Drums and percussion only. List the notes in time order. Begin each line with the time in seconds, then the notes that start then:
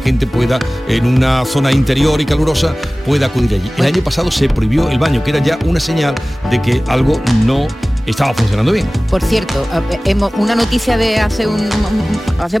0.06 kick
0.61 finger snap, kick
1.16 kick
1.72 finger snap, kick
2.28 kick
2.83 finger snap, kick
3.39 kick
3.94 finger snap, kick
4.50 kick
5.06 finger snap, kick
5.61 kick
6.17 finger snap, kick
6.72 kick, closed hi-hat
6.86 closed hi-hat
7.14 closed hi-hat
7.28 kick, clap, closed hi-hat
7.42 closed hi-hat
7.69 closed hi-hat
7.83 kick, closed hi-hat
7.97 closed hi-hat
8.25 closed hi-hat
8.39 kick, clap, closed hi-hat
8.52 closed hi-hat
8.81 closed hi-hat
8.94 kick, closed hi-hat
9.08 closed hi-hat
9.36 closed hi-hat
9.50 kick, clap, closed hi-hat
9.64 closed hi-hat
9.92 closed hi-hat
10.05 kick, closed hi-hat
10.19 closed hi-hat
10.47 closed hi-hat
10.61 kick, clap, closed hi-hat
10.74 closed hi-hat
11.03 closed hi-hat
11.16 kick, closed hi-hat
11.30 closed hi-hat
11.59 closed hi-hat
11.72 kick, clap, closed hi-hat
11.86 closed hi-hat
12.14 closed hi-hat
12.28 kick, closed hi-hat
12.42 closed hi-hat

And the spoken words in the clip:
gente pueda, en una zona interior y calurosa, pueda acudir allí. El año pasado se prohibió el baño, que era ya una señal de que algo no estaba funcionando bien. Por cierto, eh, una noticia de hace un hace